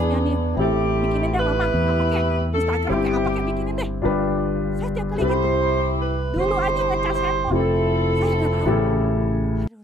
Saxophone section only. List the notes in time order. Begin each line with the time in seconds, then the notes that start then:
Already playing: B3 D4 G#4
0.58 C4 E4 G4
1.37 E4 G4 B4
2.54 A4
2.89 C4 E4 G4
5.22 E4 G4 C5
6.01 B4
6.38 E4 G4 C5
7.14 C5
7.54 C4 E4 A4